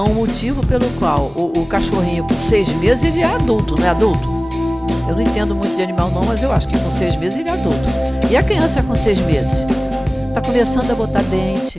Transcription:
0.06 E1 E4 E5 G5 B5, kick, open hi-hat
0.27 snare
0.42 open hi-hat
0.63 kick
0.80 snare, open hi-hat
1.01 snare
1.16 kick, open hi-hat
1.38 closed hi-hat
1.55 E1, open hi-hat
1.76 snare
1.92 snare, open hi-hat
2.13 closed hi-hat
2.29 snare, open hi-hat
2.49 kick
2.66 snare, open hi-hat
2.86 kick
3.03 kick, open hi-hat
3.24 snare
3.39 kick, open hi-hat
3.59 B1, kick
3.76 snare, open hi-hat
3.99 snare
4.14 kick, open hi-hat
4.51 open hi-hat
4.89 snare, open hi-hat
5.25 snare, open hi-hat
5.63 snare, open hi-hat
5.98 C2 C4 C5 G5, kick, open hi-hat
6.22 snare
6.37 open hi-hat
6.56 kick
6.73 snare, open hi-hat
6.94 snare
7.10 kick, open hi-hat
7.31 closed hi-hat
7.48 C2, open hi-hat
7.70 snare
7.86 snare, open hi-hat
8.05 closed hi-hat
8.22 snare, open hi-hat
8.41 kick
8.59 snare, open hi-hat
8.78 kick
8.95 kick, open hi-hat
9.16 snare
9.32 kick, open hi-hat
9.52 G1, kick
9.68 snare, open hi-hat
9.91 snare
10.07 kick, open hi-hat
10.44 open hi-hat
10.81 snare, open hi-hat
11.18 snare, open hi-hat
11.55 snare, open hi-hat

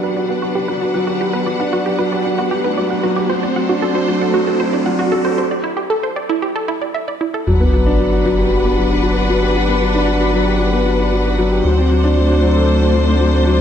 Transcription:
Already playing: F#3 B3 D4 F#4 B4 F#5, riser
0.03 G4 B4
0.17 F#3 D5
0.29 B3 F#5
0.42 F#3 F#4
0.55 D4 G4
0.68 F#3 B4
0.81 F#4 D5
0.94 F#3 F#5
1.07 F#4 G4
1.21 F#3 G4
1.33 B3 B4
1.46 F#3 D5
1.60 D4 F#5
1.73 F#3 F#4
1.86 F#4 G4
1.99 F#3 B4
2.12 G4 D5
2.25 F#3 F#5
2.38 B3 F#4
2.51 F#3 G4
2.64 D4 B4
2.78 F#3 D5
2.90 F#4 F#5
3.03 F#3 F#4
3.16 G4
3.30 F#3 A3 C5
3.43 C4 D5
3.56 F#3 F#5
3.69 D4 F#4
3.82 F#3 A4
3.95 F#4 C5
4.08 F#3 D5
4.21 A4 F#5
4.34 F#3 F#4
4.47 C4 A4
4.60 F#3 C5
4.73 D4 D5
4.86 F#3 F#5
4.99 F#4
5.12 F#3 A4
5.25 A4 C5
5.38 C5
5.51 D5
5.64 E4
5.77 G4
5.90 A4
6.03 C5
6.16 D5
6.29 E4
6.42 G4
6.56 A4
6.68 E4
6.82 D5
6.94 E5
7.08 D5
7.21 E4
7.34 A4
7.47 G1 F#3 D4 B4 F#5, sub drop
7.60 B3
7.73 F#3
7.86 D4
7.99 F#3
8.12 F#4
8.25 F#3
8.38 G4
8.52 F#3
8.65 B3
8.78 F#3
8.91 D4
9.03 F#3
9.16 F#4
9.30 F#3
9.43 G4
9.56 F#3
9.69 B3
9.81 F#3
9.95 D4
10.08 F#3
10.21 F#4
10.34 F#3
10.47 G4
10.60 F#3
10.73 B3
10.86 F#3
10.99 D4
11.12 F#3
11.25 F#4
11.38 F#3
11.51 G4
11.65 D2 F#3 A3 D4 C5
11.78 C4
11.91 F#3
12.04 D4
12.17 F#3
12.30 F#4
12.43 F#3
12.56 A4
12.69 F#3
12.82 C4
12.94 F#3
13.08 D4
13.21 F#3
13.34 F#4
13.47 F#3

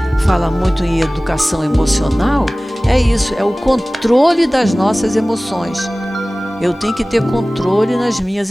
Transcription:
Already playing: C2 F3 A3 D4 E4 G4 A4 G5 A5 F6
0.13 F1, kick
0.28 F1 D4 E6, kick, closed hi-hat
0.64 F1 E4, kick, closed hi-hat
1.01 A4 D6, finger snap, closed hi-hat
1.38 D4 D#6, closed hi-hat
1.70 A#3 C4
1.74 G#1 G#3 D4 A#4 C6, kick, closed hi-hat
1.79 G4
2.11 G#1 D4, closed hi-hat
2.47 G4, finger snap, closed hi-hat
2.58 closed hi-hat
2.69 closed hi-hat
2.76 closed hi-hat
2.84 D#2 A#4, kick, closed hi-hat
3.05 G#1 C5, kick
3.21 D4, closed hi-hat
3.57 F4, closed hi-hat
3.68 closed hi-hat
3.78 G4, closed hi-hat
3.86 closed hi-hat
3.94 A#4, finger snap, closed hi-hat
4.15 C5
4.30 D4, closed hi-hat
4.43 closed hi-hat
4.55 closed hi-hat
4.62 G2 A3
4.67 B3 D4 B4 F5 G5 D6
4.72 E4
4.78 F4
5.78 G6
6.15 F6
6.82 D#6
6.88 E6
7.18 C3 A3
7.23 A3 D4 E4 E5 C6
7.28 F#4
7.34 G4
7.61 C6

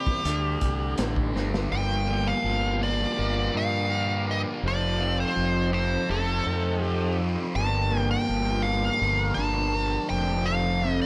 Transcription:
Already playing: C3 E3 G3 A#3 C4 G4 C5
0.07 kick, snare
0.24 D2 D3 G3 A3 D4 G4 A4, closed hi-hat
0.61 C2, kick, closed hi-hat
0.98 A1, snare, closed hi-hat
1.16 kick
1.34 G1 D3 A3 D4, snare
1.54 snare
1.70 G1 G2 D3 F3 A#3 G4 A#4 G5
2.07 A#3
2.27 F5
2.44 G1 F3
2.81 A#3 D5
3.19 G1 A#4
3.53 G2 D4 F5
3.90 A#4
4.28 A#3 D#5
4.63 F1 F3 C4 D#4 A4 C5
4.68 D5
5.00 C4
5.20 C5
5.36 F1 F3
5.72 C4 C5
6.09 F1 A4
6.46 F2 D#4
6.83 G4 A4
7.20 C4
7.55 G1 G2 D3 A#3 G4 A#4 A5
7.91 A#3
8.00 G5
8.11 G5
8.27 G1 F3
8.62 A#3 F5
9.01 G1 A#4
9.34 G1 D4 A5
9.75 A#4
10.09 F1 F3 C4 A4 C5 G5
10.46 F3 F5
10.84 C4
10.91 D#5
11.02 D#5

